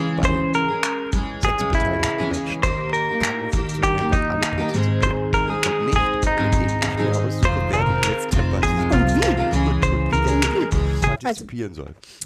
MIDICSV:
0, 0, Header, 1, 5, 480
1, 0, Start_track
1, 0, Key_signature, -4, "major"
1, 0, Tempo, 600000
1, 180, Time_signature, 4, 2, 24, 8
1, 8934, End_track
2, 0, Start_track
2, 0, Title_t, "Clean electric guitar"
2, 0, Program_c, 0, 27
2, 200, Note_on_c, 0, 72, 87
2, 436, Note_off_c, 0, 72, 0
2, 440, Note_on_c, 0, 70, 93
2, 878, Note_off_c, 0, 70, 0
2, 1157, Note_on_c, 0, 68, 79
2, 1373, Note_off_c, 0, 68, 0
2, 1398, Note_on_c, 0, 64, 82
2, 1838, Note_off_c, 0, 64, 0
2, 2106, Note_on_c, 0, 72, 101
2, 2341, Note_off_c, 0, 72, 0
2, 2344, Note_on_c, 0, 70, 90
2, 2791, Note_off_c, 0, 70, 0
2, 3068, Note_on_c, 0, 67, 95
2, 3299, Note_on_c, 0, 63, 84
2, 3312, Note_off_c, 0, 67, 0
2, 3748, Note_off_c, 0, 63, 0
2, 4026, Note_on_c, 0, 72, 95
2, 4091, Note_off_c, 0, 72, 0
2, 4272, Note_on_c, 0, 70, 93
2, 4398, Note_off_c, 0, 70, 0
2, 4398, Note_on_c, 0, 68, 81
2, 4758, Note_off_c, 0, 68, 0
2, 4768, Note_on_c, 0, 68, 80
2, 4979, Note_off_c, 0, 68, 0
2, 5014, Note_on_c, 0, 63, 63
2, 5686, Note_off_c, 0, 63, 0
2, 5961, Note_on_c, 0, 72, 93
2, 6175, Note_off_c, 0, 72, 0
2, 6187, Note_on_c, 0, 70, 83
2, 6632, Note_off_c, 0, 70, 0
2, 6904, Note_on_c, 0, 68, 91
2, 7126, Note_off_c, 0, 68, 0
2, 7146, Note_on_c, 0, 65, 80
2, 7591, Note_off_c, 0, 65, 0
2, 7864, Note_on_c, 0, 72, 84
2, 8097, Note_off_c, 0, 72, 0
2, 8101, Note_on_c, 0, 70, 88
2, 8548, Note_off_c, 0, 70, 0
2, 8831, Note_on_c, 0, 68, 89
2, 8934, Note_off_c, 0, 68, 0
2, 8934, End_track
3, 0, Start_track
3, 0, Title_t, "Steel-string acoustic guitar"
3, 0, Program_c, 1, 25
3, 0, Note_on_c, 1, 49, 69
3, 0, Note_on_c, 1, 52, 74
3, 0, Note_on_c, 1, 56, 72
3, 0, Note_on_c, 1, 61, 70
3, 0, Note_on_c, 1, 68, 76
3, 537, Note_off_c, 1, 68, 0
3, 543, Note_off_c, 1, 49, 0
3, 546, Note_off_c, 1, 52, 0
3, 546, Note_on_c, 1, 68, 41
3, 548, Note_off_c, 1, 56, 0
3, 549, Note_off_c, 1, 61, 0
3, 563, Note_on_c, 1, 61, 40
3, 570, Note_on_c, 1, 56, 36
3, 901, Note_on_c, 1, 52, 51
3, 903, Note_off_c, 1, 56, 0
3, 904, Note_off_c, 1, 68, 0
3, 912, Note_off_c, 1, 61, 0
3, 913, Note_on_c, 1, 56, 56
3, 922, Note_on_c, 1, 61, 62
3, 929, Note_on_c, 1, 68, 63
3, 1261, Note_off_c, 1, 52, 0
3, 1261, Note_off_c, 1, 68, 0
3, 1265, Note_off_c, 1, 61, 0
3, 1267, Note_off_c, 1, 56, 0
3, 1271, Note_on_c, 1, 68, 54
3, 1275, Note_on_c, 1, 61, 52
3, 1282, Note_on_c, 1, 56, 53
3, 1287, Note_on_c, 1, 52, 49
3, 1289, Note_on_c, 1, 49, 46
3, 1737, Note_off_c, 1, 68, 0
3, 1746, Note_off_c, 1, 61, 0
3, 1746, Note_on_c, 1, 68, 67
3, 1747, Note_off_c, 1, 56, 0
3, 1754, Note_off_c, 1, 52, 0
3, 1755, Note_off_c, 1, 49, 0
3, 1756, Note_on_c, 1, 61, 64
3, 1757, Note_on_c, 1, 56, 62
3, 1763, Note_on_c, 1, 52, 58
3, 1768, Note_on_c, 1, 49, 52
3, 2104, Note_off_c, 1, 68, 0
3, 2106, Note_off_c, 1, 52, 0
3, 2109, Note_off_c, 1, 56, 0
3, 2109, Note_off_c, 1, 61, 0
3, 2109, Note_on_c, 1, 51, 66
3, 2115, Note_off_c, 1, 49, 0
3, 2117, Note_on_c, 1, 58, 72
3, 2121, Note_on_c, 1, 63, 78
3, 2126, Note_on_c, 1, 67, 76
3, 2461, Note_off_c, 1, 67, 0
3, 2466, Note_off_c, 1, 51, 0
3, 2470, Note_off_c, 1, 58, 0
3, 2471, Note_off_c, 1, 63, 0
3, 2471, Note_on_c, 1, 67, 48
3, 2487, Note_on_c, 1, 63, 42
3, 2497, Note_on_c, 1, 58, 37
3, 2826, Note_off_c, 1, 67, 0
3, 2827, Note_off_c, 1, 58, 0
3, 2830, Note_on_c, 1, 51, 58
3, 2835, Note_off_c, 1, 63, 0
3, 2837, Note_on_c, 1, 58, 59
3, 2850, Note_on_c, 1, 63, 60
3, 2856, Note_on_c, 1, 67, 60
3, 3180, Note_off_c, 1, 67, 0
3, 3186, Note_off_c, 1, 51, 0
3, 3188, Note_off_c, 1, 63, 0
3, 3189, Note_off_c, 1, 58, 0
3, 3190, Note_on_c, 1, 67, 63
3, 3198, Note_on_c, 1, 63, 63
3, 3205, Note_on_c, 1, 58, 56
3, 3207, Note_on_c, 1, 51, 43
3, 3652, Note_off_c, 1, 67, 0
3, 3662, Note_on_c, 1, 67, 67
3, 3666, Note_off_c, 1, 58, 0
3, 3667, Note_off_c, 1, 63, 0
3, 3671, Note_on_c, 1, 63, 56
3, 3676, Note_off_c, 1, 51, 0
3, 3676, Note_on_c, 1, 58, 51
3, 3680, Note_on_c, 1, 51, 49
3, 3779, Note_off_c, 1, 51, 0
3, 3782, Note_off_c, 1, 67, 0
3, 3782, Note_on_c, 1, 44, 76
3, 3786, Note_off_c, 1, 63, 0
3, 3789, Note_off_c, 1, 58, 0
3, 3789, Note_on_c, 1, 51, 76
3, 3794, Note_on_c, 1, 56, 76
3, 3795, Note_on_c, 1, 60, 81
3, 3800, Note_on_c, 1, 63, 75
3, 3805, Note_on_c, 1, 68, 81
3, 4378, Note_off_c, 1, 68, 0
3, 4381, Note_on_c, 1, 68, 45
3, 4382, Note_off_c, 1, 44, 0
3, 4387, Note_off_c, 1, 63, 0
3, 4391, Note_on_c, 1, 63, 45
3, 4398, Note_off_c, 1, 60, 0
3, 4401, Note_on_c, 1, 60, 44
3, 4405, Note_off_c, 1, 56, 0
3, 4408, Note_on_c, 1, 56, 36
3, 4734, Note_off_c, 1, 56, 0
3, 4742, Note_off_c, 1, 68, 0
3, 4744, Note_on_c, 1, 56, 54
3, 4745, Note_off_c, 1, 60, 0
3, 4746, Note_off_c, 1, 63, 0
3, 4754, Note_on_c, 1, 60, 52
3, 4761, Note_on_c, 1, 63, 64
3, 4766, Note_on_c, 1, 68, 61
3, 5085, Note_off_c, 1, 68, 0
3, 5089, Note_off_c, 1, 63, 0
3, 5095, Note_off_c, 1, 60, 0
3, 5095, Note_on_c, 1, 68, 58
3, 5096, Note_off_c, 1, 56, 0
3, 5098, Note_on_c, 1, 63, 54
3, 5103, Note_off_c, 1, 51, 0
3, 5105, Note_on_c, 1, 56, 51
3, 5105, Note_on_c, 1, 60, 54
3, 5106, Note_on_c, 1, 51, 49
3, 5111, Note_on_c, 1, 44, 48
3, 5575, Note_off_c, 1, 68, 0
3, 5579, Note_on_c, 1, 68, 73
3, 5582, Note_off_c, 1, 63, 0
3, 5584, Note_off_c, 1, 60, 0
3, 5585, Note_on_c, 1, 63, 66
3, 5586, Note_off_c, 1, 44, 0
3, 5587, Note_on_c, 1, 60, 67
3, 5589, Note_off_c, 1, 56, 0
3, 5590, Note_off_c, 1, 51, 0
3, 5592, Note_on_c, 1, 56, 68
3, 5593, Note_on_c, 1, 51, 58
3, 5597, Note_on_c, 1, 44, 57
3, 5937, Note_off_c, 1, 44, 0
3, 5940, Note_off_c, 1, 68, 0
3, 5940, Note_on_c, 1, 41, 63
3, 5941, Note_off_c, 1, 51, 0
3, 5943, Note_off_c, 1, 63, 0
3, 5944, Note_off_c, 1, 60, 0
3, 5945, Note_on_c, 1, 48, 64
3, 5946, Note_off_c, 1, 56, 0
3, 5950, Note_on_c, 1, 51, 79
3, 5954, Note_on_c, 1, 60, 71
3, 5955, Note_on_c, 1, 56, 72
3, 5957, Note_on_c, 1, 65, 69
3, 6286, Note_off_c, 1, 65, 0
3, 6295, Note_off_c, 1, 60, 0
3, 6295, Note_on_c, 1, 65, 42
3, 6301, Note_off_c, 1, 41, 0
3, 6303, Note_off_c, 1, 48, 0
3, 6305, Note_on_c, 1, 60, 46
3, 6306, Note_off_c, 1, 51, 0
3, 6306, Note_off_c, 1, 56, 0
3, 6315, Note_on_c, 1, 56, 33
3, 6321, Note_on_c, 1, 51, 37
3, 6647, Note_off_c, 1, 51, 0
3, 6656, Note_on_c, 1, 51, 59
3, 6657, Note_off_c, 1, 56, 0
3, 6658, Note_off_c, 1, 65, 0
3, 6663, Note_off_c, 1, 60, 0
3, 6666, Note_on_c, 1, 56, 52
3, 6673, Note_on_c, 1, 60, 61
3, 6680, Note_on_c, 1, 65, 65
3, 7005, Note_off_c, 1, 65, 0
3, 7009, Note_off_c, 1, 60, 0
3, 7012, Note_off_c, 1, 56, 0
3, 7014, Note_on_c, 1, 65, 55
3, 7018, Note_off_c, 1, 51, 0
3, 7019, Note_on_c, 1, 60, 54
3, 7022, Note_on_c, 1, 56, 50
3, 7027, Note_on_c, 1, 51, 53
3, 7028, Note_on_c, 1, 48, 47
3, 7034, Note_on_c, 1, 41, 45
3, 7488, Note_off_c, 1, 65, 0
3, 7491, Note_off_c, 1, 60, 0
3, 7497, Note_on_c, 1, 65, 68
3, 7499, Note_off_c, 1, 56, 0
3, 7500, Note_off_c, 1, 51, 0
3, 7500, Note_on_c, 1, 60, 63
3, 7502, Note_off_c, 1, 48, 0
3, 7503, Note_on_c, 1, 56, 54
3, 7507, Note_off_c, 1, 41, 0
3, 7510, Note_on_c, 1, 51, 53
3, 7512, Note_on_c, 1, 48, 53
3, 7515, Note_on_c, 1, 41, 53
3, 7604, Note_off_c, 1, 48, 0
3, 7607, Note_on_c, 1, 49, 78
3, 7611, Note_off_c, 1, 56, 0
3, 7614, Note_off_c, 1, 51, 0
3, 7617, Note_on_c, 1, 52, 82
3, 7619, Note_off_c, 1, 65, 0
3, 7620, Note_off_c, 1, 60, 0
3, 7621, Note_on_c, 1, 56, 78
3, 7626, Note_on_c, 1, 61, 76
3, 7628, Note_off_c, 1, 41, 0
3, 7629, Note_on_c, 1, 68, 80
3, 8205, Note_off_c, 1, 68, 0
3, 8213, Note_off_c, 1, 49, 0
3, 8215, Note_on_c, 1, 68, 47
3, 8218, Note_off_c, 1, 52, 0
3, 8219, Note_off_c, 1, 61, 0
3, 8220, Note_off_c, 1, 56, 0
3, 8229, Note_on_c, 1, 61, 39
3, 8243, Note_on_c, 1, 56, 34
3, 8571, Note_off_c, 1, 56, 0
3, 8571, Note_on_c, 1, 52, 53
3, 8577, Note_off_c, 1, 68, 0
3, 8581, Note_off_c, 1, 61, 0
3, 8581, Note_on_c, 1, 56, 55
3, 8590, Note_on_c, 1, 61, 60
3, 8596, Note_on_c, 1, 68, 57
3, 8925, Note_off_c, 1, 68, 0
3, 8930, Note_off_c, 1, 61, 0
3, 8934, Note_off_c, 1, 52, 0
3, 8934, Note_off_c, 1, 56, 0
3, 8934, End_track
4, 0, Start_track
4, 0, Title_t, "Fingered electric bass"
4, 0, Program_c, 2, 33
4, 5941, Note_on_c, 2, 29, 70
4, 6138, Note_off_c, 2, 29, 0
4, 6179, Note_on_c, 2, 29, 75
4, 6475, Note_off_c, 2, 29, 0
4, 6660, Note_on_c, 2, 29, 94
4, 6902, Note_on_c, 2, 41, 84
4, 6914, Note_off_c, 2, 29, 0
4, 7098, Note_off_c, 2, 41, 0
4, 7136, Note_on_c, 2, 36, 75
4, 7532, Note_off_c, 2, 36, 0
4, 7621, Note_on_c, 2, 37, 80
4, 7817, Note_off_c, 2, 37, 0
4, 7861, Note_on_c, 2, 37, 78
4, 8057, Note_off_c, 2, 37, 0
4, 8101, Note_on_c, 2, 37, 78
4, 8395, Note_off_c, 2, 37, 0
4, 8577, Note_on_c, 2, 37, 84
4, 8775, Note_off_c, 2, 37, 0
4, 8818, Note_on_c, 2, 49, 80
4, 8934, Note_off_c, 2, 49, 0
4, 8934, End_track
5, 0, Start_track
5, 0, Title_t, "Drums"
5, 184, Note_on_c, 9, 36, 91
5, 187, Note_on_c, 9, 82, 56
5, 264, Note_off_c, 9, 36, 0
5, 267, Note_off_c, 9, 82, 0
5, 429, Note_on_c, 9, 82, 32
5, 509, Note_off_c, 9, 82, 0
5, 665, Note_on_c, 9, 26, 116
5, 669, Note_on_c, 9, 82, 73
5, 745, Note_off_c, 9, 26, 0
5, 749, Note_off_c, 9, 82, 0
5, 898, Note_on_c, 9, 82, 47
5, 904, Note_on_c, 9, 36, 79
5, 978, Note_off_c, 9, 82, 0
5, 984, Note_off_c, 9, 36, 0
5, 1143, Note_on_c, 9, 82, 59
5, 1145, Note_on_c, 9, 36, 80
5, 1223, Note_off_c, 9, 82, 0
5, 1225, Note_off_c, 9, 36, 0
5, 1384, Note_on_c, 9, 36, 91
5, 1384, Note_on_c, 9, 82, 38
5, 1464, Note_off_c, 9, 36, 0
5, 1464, Note_off_c, 9, 82, 0
5, 1624, Note_on_c, 9, 26, 80
5, 1626, Note_on_c, 9, 82, 47
5, 1704, Note_off_c, 9, 26, 0
5, 1706, Note_off_c, 9, 82, 0
5, 1868, Note_on_c, 9, 82, 46
5, 1948, Note_off_c, 9, 82, 0
5, 2107, Note_on_c, 9, 36, 86
5, 2107, Note_on_c, 9, 82, 51
5, 2187, Note_off_c, 9, 36, 0
5, 2187, Note_off_c, 9, 82, 0
5, 2350, Note_on_c, 9, 82, 35
5, 2430, Note_off_c, 9, 82, 0
5, 2587, Note_on_c, 9, 26, 111
5, 2590, Note_on_c, 9, 82, 69
5, 2667, Note_off_c, 9, 26, 0
5, 2670, Note_off_c, 9, 82, 0
5, 2819, Note_on_c, 9, 82, 44
5, 2826, Note_on_c, 9, 36, 81
5, 2899, Note_off_c, 9, 82, 0
5, 2906, Note_off_c, 9, 36, 0
5, 2951, Note_on_c, 9, 82, 50
5, 3031, Note_off_c, 9, 82, 0
5, 3066, Note_on_c, 9, 82, 60
5, 3067, Note_on_c, 9, 36, 70
5, 3146, Note_off_c, 9, 82, 0
5, 3147, Note_off_c, 9, 36, 0
5, 3184, Note_on_c, 9, 26, 28
5, 3264, Note_off_c, 9, 26, 0
5, 3300, Note_on_c, 9, 82, 40
5, 3304, Note_on_c, 9, 36, 91
5, 3380, Note_off_c, 9, 82, 0
5, 3384, Note_off_c, 9, 36, 0
5, 3540, Note_on_c, 9, 26, 92
5, 3542, Note_on_c, 9, 82, 51
5, 3620, Note_off_c, 9, 26, 0
5, 3622, Note_off_c, 9, 82, 0
5, 3789, Note_on_c, 9, 82, 42
5, 3869, Note_off_c, 9, 82, 0
5, 4021, Note_on_c, 9, 82, 56
5, 4023, Note_on_c, 9, 36, 92
5, 4101, Note_off_c, 9, 82, 0
5, 4103, Note_off_c, 9, 36, 0
5, 4263, Note_on_c, 9, 36, 75
5, 4267, Note_on_c, 9, 82, 32
5, 4343, Note_off_c, 9, 36, 0
5, 4347, Note_off_c, 9, 82, 0
5, 4504, Note_on_c, 9, 26, 110
5, 4508, Note_on_c, 9, 82, 72
5, 4584, Note_off_c, 9, 26, 0
5, 4588, Note_off_c, 9, 82, 0
5, 4736, Note_on_c, 9, 82, 47
5, 4743, Note_on_c, 9, 36, 83
5, 4816, Note_off_c, 9, 82, 0
5, 4823, Note_off_c, 9, 36, 0
5, 4979, Note_on_c, 9, 82, 57
5, 4983, Note_on_c, 9, 36, 70
5, 5059, Note_off_c, 9, 82, 0
5, 5063, Note_off_c, 9, 36, 0
5, 5102, Note_on_c, 9, 26, 32
5, 5182, Note_off_c, 9, 26, 0
5, 5220, Note_on_c, 9, 82, 46
5, 5221, Note_on_c, 9, 36, 90
5, 5300, Note_off_c, 9, 82, 0
5, 5301, Note_off_c, 9, 36, 0
5, 5348, Note_on_c, 9, 82, 42
5, 5428, Note_off_c, 9, 82, 0
5, 5457, Note_on_c, 9, 26, 82
5, 5459, Note_on_c, 9, 82, 47
5, 5537, Note_off_c, 9, 26, 0
5, 5539, Note_off_c, 9, 82, 0
5, 5707, Note_on_c, 9, 82, 44
5, 5787, Note_off_c, 9, 82, 0
5, 5941, Note_on_c, 9, 82, 53
5, 5942, Note_on_c, 9, 36, 98
5, 6021, Note_off_c, 9, 82, 0
5, 6022, Note_off_c, 9, 36, 0
5, 6186, Note_on_c, 9, 82, 33
5, 6266, Note_off_c, 9, 82, 0
5, 6423, Note_on_c, 9, 26, 106
5, 6427, Note_on_c, 9, 82, 72
5, 6503, Note_off_c, 9, 26, 0
5, 6507, Note_off_c, 9, 82, 0
5, 6655, Note_on_c, 9, 82, 44
5, 6662, Note_on_c, 9, 36, 82
5, 6735, Note_off_c, 9, 82, 0
5, 6742, Note_off_c, 9, 36, 0
5, 6903, Note_on_c, 9, 36, 80
5, 6904, Note_on_c, 9, 82, 64
5, 6983, Note_off_c, 9, 36, 0
5, 6984, Note_off_c, 9, 82, 0
5, 7136, Note_on_c, 9, 82, 41
5, 7139, Note_on_c, 9, 36, 95
5, 7216, Note_off_c, 9, 82, 0
5, 7219, Note_off_c, 9, 36, 0
5, 7267, Note_on_c, 9, 82, 47
5, 7347, Note_off_c, 9, 82, 0
5, 7378, Note_on_c, 9, 26, 90
5, 7380, Note_on_c, 9, 82, 52
5, 7458, Note_off_c, 9, 26, 0
5, 7460, Note_off_c, 9, 82, 0
5, 7625, Note_on_c, 9, 82, 45
5, 7705, Note_off_c, 9, 82, 0
5, 7860, Note_on_c, 9, 36, 84
5, 7861, Note_on_c, 9, 82, 54
5, 7940, Note_off_c, 9, 36, 0
5, 7941, Note_off_c, 9, 82, 0
5, 8104, Note_on_c, 9, 82, 34
5, 8184, Note_off_c, 9, 82, 0
5, 8218, Note_on_c, 9, 82, 43
5, 8298, Note_off_c, 9, 82, 0
5, 8338, Note_on_c, 9, 26, 106
5, 8341, Note_on_c, 9, 82, 80
5, 8418, Note_off_c, 9, 26, 0
5, 8421, Note_off_c, 9, 82, 0
5, 8570, Note_on_c, 9, 82, 49
5, 8578, Note_on_c, 9, 36, 84
5, 8650, Note_off_c, 9, 82, 0
5, 8658, Note_off_c, 9, 36, 0
5, 8817, Note_on_c, 9, 82, 60
5, 8819, Note_on_c, 9, 36, 78
5, 8897, Note_off_c, 9, 82, 0
5, 8899, Note_off_c, 9, 36, 0
5, 8934, End_track
0, 0, End_of_file